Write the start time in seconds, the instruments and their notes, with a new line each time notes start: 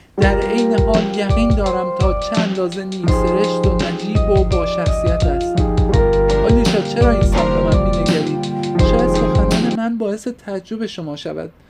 0.17 grand piano G3 F4
0.22 grand piano G4, vibraphone A#4 A#5, kick, closed hi-hat
0.27 grand piano A#4
0.42 closed hi-hat
0.58 closed hi-hat
0.78 kick, closed hi-hat
0.94 snare, closed hi-hat
1.14 closed hi-hat
1.29 vibraphone D5 D6, kick, closed hi-hat
1.50 kick, closed hi-hat
1.64 vibraphone C5 C6, closed hi-hat
2.00 vibraphone D5 D6, kick, closed hi-hat
2.22 closed hi-hat
2.35 snare, closed hi-hat
2.55 closed hi-hat
2.72 closed hi-hat
2.92 closed hi-hat
3.03 grand piano F3 D#4
3.08 grand piano G4, vibraphone C5 C6, kick, closed hi-hat
3.13 grand piano G#4
3.27 closed hi-hat
3.44 closed hi-hat
3.64 kick, closed hi-hat
3.79 snare, closed hi-hat
4.00 closed hi-hat
4.15 vibraphone D#5 D#6, kick, closed hi-hat
4.36 kick, closed hi-hat
4.51 vibraphone D5 D6, kick, closed hi-hat
4.86 vibraphone D#5 D#6, kick, closed hi-hat
5.07 kick, closed hi-hat
5.20 vibraphone F4 F5, kick, closed hi-hat
5.41 closed hi-hat
5.55 grand piano F3 D#4 G4, kick, closed hi-hat
5.59 grand piano G#4
5.78 kick, closed hi-hat
5.89 grand piano G3 F4
5.93 sub bass G1, analog synth pad D3 G3 A#3 F4 G5, grand piano G4, vibraphone A#4 A#5, kick, closed hi-hat
5.99 grand piano A#4
6.13 closed hi-hat
6.29 string section F3 D4 A#4, closed hi-hat
6.49 kick, closed hi-hat
6.65 snare, closed hi-hat, tambourine
6.85 closed hi-hat
7.01 vibraphone D5 D6, kick, closed hi-hat
7.21 sub bass F1, kick, closed hi-hat
7.35 string section F3 D4 A#4, vibraphone C5 C6, closed hi-hat
7.72 vibraphone D5 D6, kick, closed hi-hat
7.93 closed hi-hat
8.06 snare, closed hi-hat, tambourine
8.27 closed hi-hat
8.43 closed hi-hat
8.63 closed hi-hat
8.75 grand piano F3 D#4
8.79 sub bass F1, analog synth pad D#3 G#3 C4, grand piano G4, vibraphone C5 C6, kick, closed hi-hat
8.85 grand piano G#4
8.99 closed hi-hat
9.14 string section D#3 C4 G#4, closed hi-hat
9.35 kick, closed hi-hat
9.51 snare, closed hi-hat, tambourine
9.71 closed hi-hat